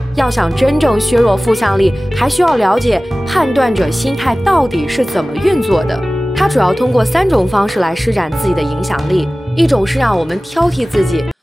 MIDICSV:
0, 0, Header, 1, 6, 480
1, 0, Start_track
1, 0, Key_signature, 2, "minor"
1, 0, Tempo, 651466
1, 374, Time_signature, 4, 2, 24, 8
1, 8336, End_track
2, 0, Start_track
2, 0, Title_t, "Electric slide guitar"
2, 0, Program_c, 0, 29
2, 140, Note_on_c, 0, 71, 104
2, 587, Note_off_c, 0, 71, 0
2, 618, Note_on_c, 0, 69, 86
2, 851, Note_on_c, 0, 71, 90
2, 862, Note_off_c, 0, 69, 0
2, 1079, Note_off_c, 0, 71, 0
2, 1087, Note_on_c, 0, 71, 94
2, 1540, Note_off_c, 0, 71, 0
2, 1558, Note_on_c, 0, 71, 109
2, 2015, Note_off_c, 0, 71, 0
2, 2043, Note_on_c, 0, 70, 101
2, 2497, Note_off_c, 0, 70, 0
2, 2524, Note_on_c, 0, 69, 86
2, 2750, Note_off_c, 0, 69, 0
2, 2764, Note_on_c, 0, 70, 81
2, 2990, Note_off_c, 0, 70, 0
2, 2999, Note_on_c, 0, 70, 91
2, 3473, Note_off_c, 0, 70, 0
2, 3482, Note_on_c, 0, 70, 95
2, 3936, Note_off_c, 0, 70, 0
2, 3956, Note_on_c, 0, 69, 101
2, 4339, Note_off_c, 0, 69, 0
2, 4339, Note_on_c, 0, 67, 101
2, 4443, Note_on_c, 0, 66, 78
2, 4457, Note_off_c, 0, 67, 0
2, 4669, Note_off_c, 0, 66, 0
2, 4679, Note_on_c, 0, 69, 75
2, 4924, Note_off_c, 0, 69, 0
2, 4927, Note_on_c, 0, 71, 87
2, 7540, Note_off_c, 0, 71, 0
2, 8065, Note_on_c, 0, 66, 92
2, 8180, Note_off_c, 0, 66, 0
2, 8198, Note_on_c, 0, 69, 69
2, 8298, Note_off_c, 0, 69, 0
2, 8308, Note_on_c, 0, 66, 77
2, 8336, Note_off_c, 0, 66, 0
2, 8336, End_track
3, 0, Start_track
3, 0, Title_t, "Tine electric piano"
3, 0, Program_c, 1, 4
3, 0, Note_on_c, 1, 61, 67
3, 0, Note_on_c, 1, 62, 58
3, 0, Note_on_c, 1, 69, 69
3, 342, Note_off_c, 1, 61, 0
3, 345, Note_off_c, 1, 62, 0
3, 347, Note_off_c, 1, 69, 0
3, 381, Note_on_c, 1, 59, 63
3, 382, Note_on_c, 1, 66, 60
3, 389, Note_on_c, 1, 67, 72
3, 2266, Note_off_c, 1, 59, 0
3, 2266, Note_off_c, 1, 66, 0
3, 2270, Note_off_c, 1, 67, 0
3, 2288, Note_on_c, 1, 58, 69
3, 2289, Note_on_c, 1, 64, 56
3, 2293, Note_on_c, 1, 67, 73
3, 3465, Note_off_c, 1, 58, 0
3, 3465, Note_off_c, 1, 64, 0
3, 3467, Note_off_c, 1, 67, 0
3, 3493, Note_on_c, 1, 58, 48
3, 3493, Note_on_c, 1, 64, 46
3, 3499, Note_on_c, 1, 67, 50
3, 4202, Note_on_c, 1, 61, 64
3, 4209, Note_on_c, 1, 62, 62
3, 4211, Note_off_c, 1, 58, 0
3, 4211, Note_off_c, 1, 64, 0
3, 4211, Note_on_c, 1, 69, 76
3, 4214, Note_off_c, 1, 67, 0
3, 6096, Note_off_c, 1, 61, 0
3, 6100, Note_off_c, 1, 62, 0
3, 6101, Note_off_c, 1, 69, 0
3, 6129, Note_on_c, 1, 61, 81
3, 6133, Note_on_c, 1, 62, 69
3, 6135, Note_on_c, 1, 69, 83
3, 8021, Note_off_c, 1, 61, 0
3, 8023, Note_off_c, 1, 62, 0
3, 8024, Note_off_c, 1, 69, 0
3, 8055, Note_on_c, 1, 61, 60
3, 8058, Note_on_c, 1, 62, 59
3, 8059, Note_on_c, 1, 69, 68
3, 8336, Note_off_c, 1, 61, 0
3, 8336, Note_off_c, 1, 62, 0
3, 8336, Note_off_c, 1, 69, 0
3, 8336, End_track
4, 0, Start_track
4, 0, Title_t, "Fingered electric bass"
4, 0, Program_c, 2, 33
4, 0, Note_on_c, 2, 35, 72
4, 110, Note_off_c, 2, 35, 0
4, 130, Note_on_c, 2, 33, 79
4, 347, Note_off_c, 2, 33, 0
4, 376, Note_on_c, 2, 31, 78
4, 825, Note_off_c, 2, 31, 0
4, 853, Note_on_c, 2, 35, 96
4, 1075, Note_off_c, 2, 35, 0
4, 1223, Note_on_c, 2, 43, 80
4, 1326, Note_off_c, 2, 43, 0
4, 1333, Note_on_c, 2, 31, 91
4, 1449, Note_off_c, 2, 31, 0
4, 1458, Note_on_c, 2, 31, 84
4, 1680, Note_off_c, 2, 31, 0
4, 2054, Note_on_c, 2, 31, 89
4, 2169, Note_off_c, 2, 31, 0
4, 2292, Note_on_c, 2, 30, 92
4, 2742, Note_off_c, 2, 30, 0
4, 2770, Note_on_c, 2, 34, 93
4, 2992, Note_off_c, 2, 34, 0
4, 3138, Note_on_c, 2, 42, 81
4, 3243, Note_off_c, 2, 42, 0
4, 3248, Note_on_c, 2, 30, 96
4, 3366, Note_off_c, 2, 30, 0
4, 3375, Note_on_c, 2, 30, 69
4, 3597, Note_off_c, 2, 30, 0
4, 3966, Note_on_c, 2, 30, 89
4, 4085, Note_off_c, 2, 30, 0
4, 4208, Note_on_c, 2, 35, 84
4, 4659, Note_off_c, 2, 35, 0
4, 4688, Note_on_c, 2, 38, 98
4, 4911, Note_off_c, 2, 38, 0
4, 5055, Note_on_c, 2, 47, 78
4, 5159, Note_off_c, 2, 47, 0
4, 5163, Note_on_c, 2, 35, 92
4, 5283, Note_off_c, 2, 35, 0
4, 5289, Note_on_c, 2, 35, 78
4, 5514, Note_off_c, 2, 35, 0
4, 5886, Note_on_c, 2, 35, 82
4, 6004, Note_off_c, 2, 35, 0
4, 6131, Note_on_c, 2, 35, 89
4, 6581, Note_off_c, 2, 35, 0
4, 6613, Note_on_c, 2, 38, 89
4, 6834, Note_off_c, 2, 38, 0
4, 6977, Note_on_c, 2, 47, 80
4, 7082, Note_off_c, 2, 47, 0
4, 7096, Note_on_c, 2, 35, 88
4, 7210, Note_off_c, 2, 35, 0
4, 7223, Note_on_c, 2, 35, 77
4, 7442, Note_off_c, 2, 35, 0
4, 7814, Note_on_c, 2, 35, 86
4, 7929, Note_off_c, 2, 35, 0
4, 8055, Note_on_c, 2, 35, 91
4, 8336, Note_off_c, 2, 35, 0
4, 8336, End_track
5, 0, Start_track
5, 0, Title_t, "Cajon"
5, 23, Note_on_c, 9, 38, 20
5, 97, Note_off_c, 9, 38, 0
5, 135, Note_on_c, 9, 38, 31
5, 208, Note_off_c, 9, 38, 0
5, 376, Note_on_c, 9, 36, 93
5, 450, Note_off_c, 9, 36, 0
5, 504, Note_on_c, 9, 38, 20
5, 578, Note_off_c, 9, 38, 0
5, 616, Note_on_c, 9, 38, 31
5, 690, Note_off_c, 9, 38, 0
5, 745, Note_on_c, 9, 38, 19
5, 818, Note_off_c, 9, 38, 0
5, 867, Note_on_c, 9, 38, 111
5, 941, Note_off_c, 9, 38, 0
5, 1222, Note_on_c, 9, 36, 76
5, 1296, Note_off_c, 9, 36, 0
5, 1340, Note_on_c, 9, 38, 41
5, 1413, Note_off_c, 9, 38, 0
5, 1464, Note_on_c, 9, 38, 19
5, 1537, Note_off_c, 9, 38, 0
5, 1574, Note_on_c, 9, 36, 82
5, 1648, Note_off_c, 9, 36, 0
5, 1713, Note_on_c, 9, 38, 32
5, 1787, Note_off_c, 9, 38, 0
5, 1825, Note_on_c, 9, 38, 120
5, 1899, Note_off_c, 9, 38, 0
5, 1942, Note_on_c, 9, 38, 20
5, 1953, Note_off_c, 9, 38, 0
5, 1953, Note_on_c, 9, 38, 35
5, 2027, Note_off_c, 9, 38, 0
5, 2185, Note_on_c, 9, 38, 18
5, 2258, Note_off_c, 9, 38, 0
5, 2293, Note_on_c, 9, 36, 94
5, 2367, Note_off_c, 9, 36, 0
5, 2535, Note_on_c, 9, 38, 36
5, 2609, Note_off_c, 9, 38, 0
5, 2783, Note_on_c, 9, 38, 104
5, 2856, Note_off_c, 9, 38, 0
5, 3137, Note_on_c, 9, 36, 75
5, 3211, Note_off_c, 9, 36, 0
5, 3253, Note_on_c, 9, 38, 46
5, 3327, Note_off_c, 9, 38, 0
5, 3376, Note_on_c, 9, 38, 23
5, 3450, Note_off_c, 9, 38, 0
5, 3491, Note_on_c, 9, 36, 73
5, 3564, Note_off_c, 9, 36, 0
5, 3620, Note_on_c, 9, 38, 22
5, 3631, Note_off_c, 9, 38, 0
5, 3631, Note_on_c, 9, 38, 30
5, 3705, Note_off_c, 9, 38, 0
5, 3744, Note_on_c, 9, 38, 100
5, 3818, Note_off_c, 9, 38, 0
5, 3856, Note_on_c, 9, 38, 20
5, 3930, Note_off_c, 9, 38, 0
5, 4209, Note_on_c, 9, 36, 99
5, 4283, Note_off_c, 9, 36, 0
5, 4336, Note_on_c, 9, 38, 19
5, 4410, Note_off_c, 9, 38, 0
5, 4449, Note_on_c, 9, 38, 32
5, 4523, Note_off_c, 9, 38, 0
5, 4577, Note_on_c, 9, 38, 18
5, 4650, Note_off_c, 9, 38, 0
5, 4698, Note_on_c, 9, 38, 106
5, 4772, Note_off_c, 9, 38, 0
5, 5056, Note_on_c, 9, 36, 64
5, 5129, Note_off_c, 9, 36, 0
5, 5169, Note_on_c, 9, 38, 40
5, 5242, Note_off_c, 9, 38, 0
5, 5294, Note_on_c, 9, 38, 19
5, 5367, Note_off_c, 9, 38, 0
5, 5409, Note_on_c, 9, 36, 78
5, 5421, Note_on_c, 9, 38, 31
5, 5483, Note_off_c, 9, 36, 0
5, 5495, Note_off_c, 9, 38, 0
5, 5663, Note_on_c, 9, 38, 113
5, 5737, Note_off_c, 9, 38, 0
5, 5779, Note_on_c, 9, 38, 19
5, 5852, Note_off_c, 9, 38, 0
5, 6022, Note_on_c, 9, 38, 19
5, 6095, Note_off_c, 9, 38, 0
5, 6132, Note_on_c, 9, 36, 91
5, 6206, Note_off_c, 9, 36, 0
5, 6373, Note_on_c, 9, 38, 34
5, 6447, Note_off_c, 9, 38, 0
5, 6624, Note_on_c, 9, 38, 113
5, 6698, Note_off_c, 9, 38, 0
5, 6855, Note_on_c, 9, 38, 37
5, 6929, Note_off_c, 9, 38, 0
5, 6985, Note_on_c, 9, 38, 21
5, 7058, Note_off_c, 9, 38, 0
5, 7098, Note_on_c, 9, 38, 51
5, 7109, Note_off_c, 9, 38, 0
5, 7109, Note_on_c, 9, 38, 60
5, 7183, Note_off_c, 9, 38, 0
5, 7221, Note_on_c, 9, 38, 23
5, 7295, Note_off_c, 9, 38, 0
5, 7346, Note_on_c, 9, 38, 64
5, 7420, Note_off_c, 9, 38, 0
5, 7471, Note_on_c, 9, 38, 65
5, 7545, Note_off_c, 9, 38, 0
5, 7575, Note_on_c, 9, 38, 48
5, 7586, Note_off_c, 9, 38, 0
5, 7586, Note_on_c, 9, 38, 74
5, 7659, Note_off_c, 9, 38, 0
5, 7703, Note_on_c, 9, 38, 21
5, 7777, Note_off_c, 9, 38, 0
5, 7827, Note_on_c, 9, 38, 80
5, 7900, Note_off_c, 9, 38, 0
5, 7956, Note_on_c, 9, 38, 74
5, 8030, Note_off_c, 9, 38, 0
5, 8055, Note_on_c, 9, 36, 90
5, 8129, Note_off_c, 9, 36, 0
5, 8182, Note_on_c, 9, 38, 19
5, 8256, Note_off_c, 9, 38, 0
5, 8294, Note_on_c, 9, 38, 32
5, 8336, Note_off_c, 9, 38, 0
5, 8336, End_track
6, 0, Start_track
6, 0, Title_t, "Muted fingered electric bass strokes"
6, 4095, Note_on_c, 9, 29, 33
6, 4169, Note_off_c, 9, 29, 0
6, 7938, Note_on_c, 9, 29, 31
6, 8011, Note_off_c, 9, 29, 0
6, 8336, End_track
0, 0, End_of_file